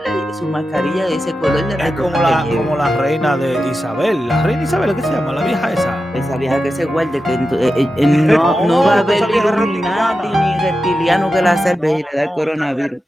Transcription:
<<
  \new Staff \with { instrumentName = "Grand piano" } { \time 4/4 \key bes \minor \tempo 4 = 82 c''4 c''4 des''4 aes''4 | f''4 ees''4 f''4 ees''8 f''8 | des''4 des''4 f''8 ees''8 f''8 a''8 | \tuplet 3/2 { aes''8 bes''8 c'''8 des'''8 bes''8 ges''8 g''8 aes''8 bes''8 g''8 f''8 g''8 } | }
  \new Staff \with { instrumentName = "Grand piano" } { \clef bass \time 4/4 \key bes \minor aes,8 ees8 ges8 c'8 des,8 aes,8 des8 f8 | bes,8 f8 des'8 f'8 ees,8 bes,8 ees8 ges8 | f,8 des8 des'8 f'8 f,8 c8 f8 a8 | bes,8 f8 des'8 f'8 ees,8 bes,8 ees8 g8 | }
>>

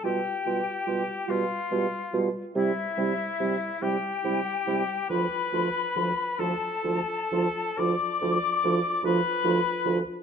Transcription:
<<
  \new Staff \with { instrumentName = "Flute" } { \time 12/8 \key d \dorian \tempo 4. = 47 g''4. f''4 r8 e''4. g''4. | b''4. a''4. d'''4. b''4 r8 | }
  \new Staff \with { instrumentName = "Oboe" } { \time 12/8 \key d \dorian g'4. f'4 r8 e'4. g'4. | b'4. a'4. d''4. b'4 r8 | }
  \new Staff \with { instrumentName = "Clarinet" } { \time 12/8 \key d \dorian f'8 f'8 f'8 f'8 f'8 f'8 e'8 e'8 e'8 e'8 e'8 e'8 | f'8 f'8 f'8 f'8 f'8 f'8 f'8 f'8 f'8 f'8 f'8 f'8 | }
  \new Staff \with { instrumentName = "French horn" } { \clef bass \time 12/8 \key d \dorian g8 g8 g8 g8 g8 g8 g8 g8 g8 g8 g8 g8 | f8 f8 f8 f8 f8 f8 f8 f8 f8 f8 f8 f8 | }
  \new Staff \with { instrumentName = "Bassoon" } { \clef bass \time 12/8 \key d \dorian b,8 b,8 b,8 b,8 b,8 b,8 c8 c8 c8 c8 c8 c8 | d,8 d,8 d,8 d,8 d,8 d,8 d,8 d,8 d,8 d,8 d,8 d,8 | }
>>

